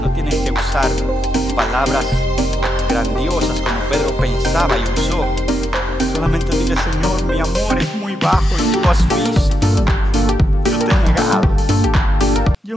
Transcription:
Already playing: ambient pad G5
0.05 fm bass F1, ambient pad G4 D#5, synth pluck G4, string machine C5 C6
0.31 synth stab C4 D#4 G4 A#4, open hi-hat
0.46 closed hi-hat
0.57 synth pluck G5, clap
0.72 closed hi-hat
0.82 synth stab C4 D#4 G4 A#4, synth pluck D5, open hi-hat
0.98 closed hi-hat
1.09 synth pluck C5
1.24 closed hi-hat
1.34 synth stab C4 D#4 G4 A#4, synth pluck G5, open hi-hat
1.50 synth pluck D4, closed hi-hat
1.60 synth pluck G4, clap
1.86 synth stab C4 D#4 G4 A#4, open hi-hat
2.01 closed hi-hat
2.12 fm bass F1, synth pluck G5
2.37 synth stab C4 D#4 G4 A#4, synth pluck D5, open hi-hat
2.53 closed hi-hat
2.64 synth pluck C5, clap
2.79 closed hi-hat
2.89 synth stab C4 D#4 G4 A#4, synth pluck G5, open hi-hat
3.05 synth pluck D4, closed hi-hat
3.15 synth pluck G4
3.31 open hi-hat
3.41 synth stab C4 D#4 G4 A#4, open hi-hat
3.56 closed hi-hat
3.67 synth pluck G5, clap
3.93 synth stab C4 D#4 G4 A#4, synth pluck D5, open hi-hat
4.08 closed hi-hat
4.19 fm bass F1, synth pluck C5
4.44 synth stab C4 D#4 G4 A#4, synth pluck G5, open hi-hat
4.60 synth pluck D4, closed hi-hat
4.71 synth pluck G4, clap
4.86 closed hi-hat
4.96 synth stab C4 D#4 G4 A#4, open hi-hat
5.12 closed hi-hat
5.22 synth pluck G5
5.38 closed hi-hat
5.48 synth stab C4 D#4 G4 A#4, synth pluck D5, open hi-hat
5.63 closed hi-hat
5.74 synth pluck C5, clap
5.99 synth stab C4 D#4 G4 A#4, synth pluck G5, open hi-hat
6.15 synth pluck D4, closed hi-hat
6.26 fm bass F1, synth pluck G4
6.41 closed hi-hat
6.51 synth stab C4 D#4 G4 A#4, open hi-hat
6.67 closed hi-hat
6.77 synth pluck G5, clap
6.93 closed hi-hat
7.03 synth stab C4 D#4 G4 A#4, synth pluck D5, open hi-hat
7.18 closed hi-hat
7.29 synth pluck C5
7.44 open hi-hat
7.55 synth pluck C5, open hi-hat
7.70 synth stab C4 D#4 G4 C5, synth pluck G5, closed hi-hat
7.81 snare
8.22 snare
8.33 fm bass G1, synth pluck G4, ambient pad F5 G5 A5, kick, crash
8.58 synth stab A#3 D4 F4 A4, open hi-hat
8.74 synth pluck G4, closed hi-hat
8.84 kick, clap
9.00 fm bass A#1, closed hi-hat
9.10 synth stab A#3 D4 F4 A4, synth pluck G4, open hi-hat
9.25 synth pluck A#4, closed hi-hat
9.36 fm bass G1, synth pluck D5, kick
9.51 closed hi-hat
9.62 fm bass G2, synth stab A#3 D4 F4 A4, open hi-hat
9.77 fm bass G1, synth pluck G3, closed hi-hat
9.88 synth pluck G4, kick, clap
10.13 synth stab A#3 D4 F4 A4, open hi-hat
10.29 synth pluck G4, closed hi-hat
10.40 fm bass G1, kick
10.65 synth stab A#3 D4 F4 A4, synth pluck G4, open hi-hat
10.81 synth pluck A#4, closed hi-hat
10.91 synth pluck D5, kick, clap
11.06 fm bass A#1, clap, closed hi-hat
11.17 synth stab A#3 D4 F4 A4, open hi-hat
11.32 synth pluck G3, closed hi-hat
11.43 fm bass G1, synth pluck G4, kick
11.58 open hi-hat
11.68 fm bass G2, synth stab A#3 D4 F4 A4, open hi-hat
11.84 fm bass G1, synth pluck G4, closed hi-hat
11.95 kick, clap
12.20 synth stab A#3 D4 F4 A4, synth pluck G4, open hi-hat
12.36 synth pluck A#4, closed hi-hat
12.46 fm bass G1, synth pluck D5, kick

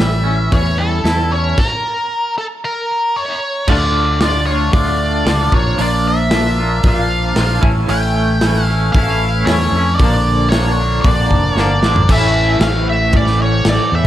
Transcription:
Already playing: fingered electric bass A1, clean electric guitar A2 E3, lead electric guitar E5
0.00 clean electric guitar G3
0.24 clean electric guitar C#4
0.51 fingered electric bass E2, clean electric guitar E3, lead electric guitar C#5, kick, open hi-hat
0.78 clean electric guitar G3, lead electric guitar A4
1.04 fingered electric bass E2, clean electric guitar E4, snare, open hi-hat
1.31 clean electric guitar C#4, lead electric guitar C#5
1.58 lead electric guitar A#4, kick, crash
2.38 lead electric guitar A4
2.65 lead electric guitar A#4
3.16 lead electric guitar C#5
3.68 fingered electric bass D2, clean electric guitar D3 A3 D4 F4, lead electric guitar D5, kick, crash
4.21 clean electric guitar D3 A3 D4 F4, lead electric guitar D5, snare, open hi-hat
4.46 clean electric guitar A3 D4 F4, lead electric guitar C#5
4.71 fingered electric bass D2, clean electric guitar D3 A3 D4 F4, lead electric guitar D5, kick, open hi-hat
5.25 fingered electric bass C#2, clean electric guitar D3 A3 D4 F4, snare, open hi-hat
5.52 fingered electric bass A#1, clean electric guitar A#2 F3 A#3 D4 F4, lead electric guitar C#5, kick
5.77 fingered electric bass A#1, clean electric guitar A#2 F3 A#3 D4 F4, open hi-hat
5.82 lead electric guitar D5
6.07 lead electric guitar E5
6.31 clean electric guitar F3 A#3 D4 F4, snare, open hi-hat
6.58 clean electric guitar A#3 D4 F4
6.83 fingered electric bass A#1, clean electric guitar A#2 F3 A#3 D4 F4, kick, open hi-hat
6.88 lead electric guitar F5
7.36 fingered electric bass A#1, clean electric guitar F3 A#3 D4 F4, snare, open hi-hat
7.61 fingered electric bass A1, clean electric guitar A2 E3 A3 C#4 E4, kick
7.88 fingered electric bass A1, clean electric guitar A2 E3 A3 C#4 E4, lead electric guitar G5, open hi-hat
8.40 clean electric guitar E3 A3 C#4 E4, snare, open hi-hat
8.65 clean electric guitar C#4 E4, lead electric guitar F5
8.69 clean electric guitar A3
8.92 fingered electric bass A1, clean electric guitar A2 E3 A3 C#4, lead electric guitar F5, kick, open hi-hat
8.96 clean electric guitar E4
9.46 fingered electric bass E2, clean electric guitar E3 A3, lead electric guitar C#5, snare, open hi-hat
9.50 clean electric guitar C#4 E4
9.72 fingered electric bass F2, clean electric guitar E4
9.77 clean electric guitar A3 C#4
9.94 lead electric guitar D5
9.99 fingered electric bass A#1, clean electric guitar A#2 D3 F3 A#3, kick, open hi-hat
10.03 clean electric guitar D4
10.49 clean electric guitar D3 F3, lead electric guitar C#5, snare, open hi-hat
10.53 clean electric guitar A#3 D4
10.79 clean electric guitar F3 A#3 D4
11.01 fingered electric bass A#1, clean electric guitar A#2 D3, lead electric guitar D5, kick, open hi-hat
11.05 clean electric guitar F3 A#3 D4
11.30 fingered electric bass F1, kick
11.55 fingered electric bass G1, clean electric guitar D3 F3 A#3 D4, snare
11.61 lead electric guitar D5
11.82 fingered electric bass A1, clean electric guitar F3 A#3 D4, snare
11.96 floor tom
12.08 fingered electric bass A1, clean electric guitar A2 E3 A3 C#4 E4, lead electric guitar E5, kick, crash
12.60 fingered electric bass A1, lead electric guitar F5, snare, crash
12.89 lead electric guitar E5
13.13 lead electric guitar D5, kick, crash
13.27 snare
13.42 lead electric guitar C#5
13.65 fingered electric bass A1, lead electric guitar D5, snare, crash
13.92 fingered electric bass E2, lead electric guitar E5

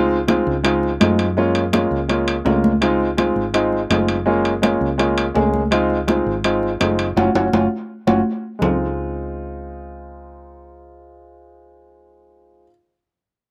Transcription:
Already playing: fingered electric bass C#2, grand piano G#3 C4 D#4 F4
0.11 high conga
0.28 grand piano G#3 C4 D#4 F4, high conga, high timbale, low timbale
0.47 fingered electric bass C#2, high conga
0.64 grand piano G#3 C4 D#4 F4, high conga, high timbale
0.83 high conga
1.00 fingered electric bass F#2, grand piano G#3 C4 D#4 F4, high conga, high timbale, low timbale
1.19 high conga, high timbale
1.37 grand piano G#3 A#3 C#4 F4, high conga
1.55 high conga, high timbale
1.73 grand piano G#3 A#3 C#4 F4, high conga, high timbale, low timbale
1.91 fingered electric bass C#2, high conga
2.08 grand piano G#3 A#3 C#4 F4, high conga, high timbale
2.28 high conga, high timbale
2.45 fingered electric bass C#2, grand piano G#3 A#3 C#4 F4, high conga, low timbale
2.64 high conga
2.81 grand piano G#3 C4 D#4 F4, high timbale
3.00 high conga
3.17 grand piano G#3 C4 D#4 F4, high conga, high timbale, low timbale
3.36 fingered electric bass G#1, high conga
3.54 grand piano G#3 C4 D#4 F4, high conga, high timbale
3.72 high conga
3.90 fingered electric bass F#1, grand piano G#3 C4 D#4 F4, high conga, high timbale, low timbale
4.08 high conga, high timbale
4.26 grand piano G#3 A#3 C#4 F4, high conga
4.45 high conga, high timbale
4.62 grand piano G#3 A#3 C#4 F4, high conga, high timbale, low timbale
4.81 fingered electric bass C#2, high conga
4.98 grand piano G#3 A#3 C#4 F4, high conga, high timbale
5.18 high conga, high timbale
5.34 fingered electric bass C#2, grand piano G#3 A#3 C#4 G#4, high conga, low timbale
5.54 high conga
5.71 grand piano G#3 C4 D#4 F4, high conga, high timbale
5.90 high conga
6.07 grand piano G#3 C4 D#4 F4, high conga, high timbale, low timbale
6.26 fingered electric bass G#1, high conga
6.44 grand piano G#3 C4 D#4 F4, high conga, high timbale
6.63 high conga
6.80 fingered electric bass F#1, grand piano G#3 C4 D#4 F4, high conga, high timbale, low timbale
6.99 high timbale
7.16 fingered electric bass F#1, grand piano C#4 F4 F#4, high conga, high timbale
7.35 fingered electric bass F#1, grand piano C#4 F4 F#4, high conga, high timbale
7.53 fingered electric bass F#1, grand piano C#4 F4 F#4, high conga, high timbale
8.07 fingered electric bass F#1, grand piano C#4 F4 F#4, high conga, high timbale
8.59 fingered electric bass C#2, grand piano G#3 C4 D#4, low conga, low timbale
8.64 grand piano F4

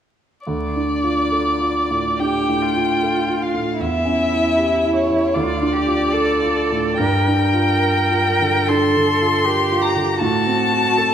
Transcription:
0.47 grand piano D2, violin D5
0.76 grand piano D4
1.03 grand piano F4
1.32 grand piano A4
1.60 grand piano F4
1.90 grand piano A2
2.19 grand piano D4, cello G4, violin G5
2.49 grand piano A2
2.62 cello F4
2.75 grand piano F4
3.03 grand piano A4
3.29 grand piano F4
3.42 violin F5
3.54 grand piano A2
3.79 grand piano E2, cello E4, violin E5
4.05 grand piano C#4
4.31 grand piano E4
4.57 grand piano G4
4.83 grand piano E4
4.95 violin C#5
5.09 grand piano E3
5.34 grand piano D2, cello F4, violin D5
5.62 grand piano D4
5.73 cello G4
5.87 grand piano F4
6.12 cello A4, grand piano A4
6.41 grand piano F4
6.72 grand piano A2
6.98 grand piano G2, cello A#4, violin G5
7.28 grand piano D4
7.38 cello A#4
7.53 grand piano F4
7.81 grand piano A#4
8.10 grand piano F4
8.41 grand piano D3
8.68 grand piano D4, cello A4, violin C6
8.96 grand piano D3
9.21 grand piano F4
9.45 cello G4, grand piano A#4
9.72 grand piano F4
9.82 violin A#5
9.96 grand piano D3
10.20 grand piano A2, cello F#4, violin A5
10.47 grand piano C4
10.72 grand piano F#4
10.98 cello A4, grand piano A4

